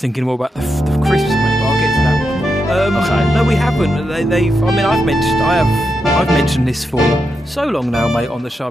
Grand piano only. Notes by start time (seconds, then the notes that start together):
0.55 D2 D3 A3 C4
0.60 F4
1.25 A1 A2 D3 A3 C4
1.29 F4
1.95 D2 D3 A3 C4 F4
2.23 E2
2.29 F2
2.35 F#2 D3
2.40 G1 G2 G3 A#3 F4
3.06 D2 D3 G3 A#3 F4
3.74 G1 G2 D3 G3 A#3 F4
4.04 F#1
4.08 G1
4.15 G#1
4.19 A1 A2 C#3 E3 A3
4.23 E4
4.87 E1 E2 C#3 E3 A3
4.91 E4
5.57 A1 A2 C#3 E3 A3 E4
5.87 B1
5.94 C2 C#2
6.04 C3 D3 F3
6.28 C3 D3 F3
6.98 C3 D3 F3
7.93 D2 C4 D4 F4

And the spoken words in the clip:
thinking more about the, f- the crisps, mate, but I'll get to that one. Um, Okay. No, we haven't. They, they've. I mean, I've mentioned. I have. I've mentioned this for so long now, mate, on the show. I